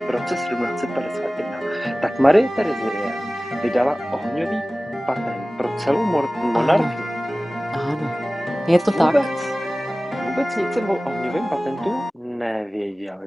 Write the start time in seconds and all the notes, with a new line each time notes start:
Already playing: F4 D#5
0.17 F2 C4 F5, frame drum
0.65 F2 G#4
0.89 C4 D#5, frame drum
1.00 F2
1.14 G#4
1.36 C4, frame drum
1.48 F2
1.60 G#4 D5
1.83 G2 A#3 G4, frame drum
2.32 G2 G4 F5
2.56 A#3 G5, frame drum
2.68 G2
2.80 G4
3.03 A#3 G5, frame drum
3.15 G2
3.27 G4
3.51 G2 A#3 D5 F5, frame drum
3.98 G2 G4 F5
4.04 D#5
4.22 A#3 D5, frame drum
4.34 G2
4.46 G4, frame drum
4.69 A#3 D5, frame drum
4.81 C2
4.92 G4 F5, frame drum
5.16 A#1 G#3 A#3 D#4 F4, frame drum
5.63 A#1 G#4 G#5
5.87 A#3 C6, frame drum
5.91 A#5
5.99 A#1
6.11 G#4
6.33 A#3 A#5, frame drum
6.46 A#1
6.58 G4
6.81 A#1 A#3 F5, frame drum
7.28 A#1 G#4 G5
7.52 A#3 F5, frame drum
7.64 A#1
7.76 G#4
7.99 A#3 F5, frame drum
8.11 A#1
8.23 G4 D5
8.46 C2 C3 G3 C4 G4, frame drum
8.94 C2 G4 D5
8.98 C5
9.16 C4 C5, frame drum
9.29 C2
9.41 G4
9.64 C4 D5, frame drum
9.76 C2
9.87 G4 F5
9.92 D#5
10.11 F2 F3 C4 F4 G#4 G5, frame drum
10.17 F5
10.58 F2 G#4
10.82 C4, frame drum
10.94 F2
11.06 G#4 F5, frame drum
11.30 C4 G#5, frame drum
11.41 F2
11.54 G#4
11.76 F2 A#3 D4 C6, frame drum
11.81 A#5
12.01 frame drum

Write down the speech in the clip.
v roce 1751 tak Marie Terezie vydala ohňový patent pro celou monarchii. Ano, ano. je to vůbec, tak. Vůbec nic jsem o ohňovém patentu nevěděl.